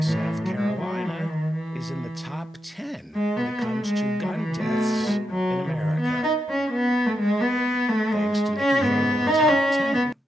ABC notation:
X:1
M:6/8
L:1/16
Q:3/8=84
K:E
V:1 name="Cello" clef=bass
[A,,E,]3 F, G,2 F,2 E,2 D,2 | E,6 z6 | G,2 B,2 A,2 G,3 F, E,2 | [B,,A,]4 G,2 F,3 E, D,2 |
B,2 D2 C2 B,3 A, G,2 | B,4 A,2 G,4 C2 | [G,,B,]4 D2 C4 B,2 |]